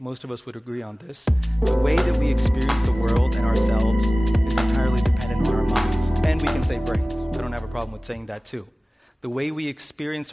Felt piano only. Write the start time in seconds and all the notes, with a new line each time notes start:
1.62 A3 G4
1.67 C4 B4
3.54 A3 G4 B4 C5
5.40 E3 D4
5.46 F#4 G4
7.32 E3 D4 F#4
7.36 G4
8.58 E3 D4 F#4 G4